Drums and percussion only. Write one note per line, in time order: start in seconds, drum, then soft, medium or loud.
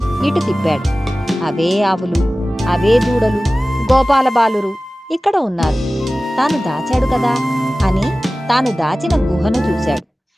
0.41 closed hi-hat medium
0.85 kick medium
0.85 closed hi-hat medium
1.07 cross-stick loud
1.28 snare loud
1.28 closed hi-hat medium
1.71 closed hi-hat medium
2.15 kick loud
2.15 closed hi-hat medium
2.59 closed hi-hat medium
3.01 snare loud
3.01 closed hi-hat medium
3.45 kick loud
3.45 closed hi-hat medium
3.89 kick loud
3.89 snare medium
5.63 kick loud
5.63 closed hi-hat medium
5.63 crash loud
6.07 closed hi-hat medium
6.49 snare loud
6.49 closed hi-hat medium
6.93 kick medium
6.93 closed hi-hat medium
7.36 closed hi-hat medium
7.80 kick loud
7.80 closed hi-hat medium
8.03 cross-stick loud
8.23 snare loud
8.23 closed hi-hat medium
8.66 closed hi-hat medium
9.10 kick loud
9.10 closed hi-hat medium
9.54 closed hi-hat medium
9.97 closed hi-hat medium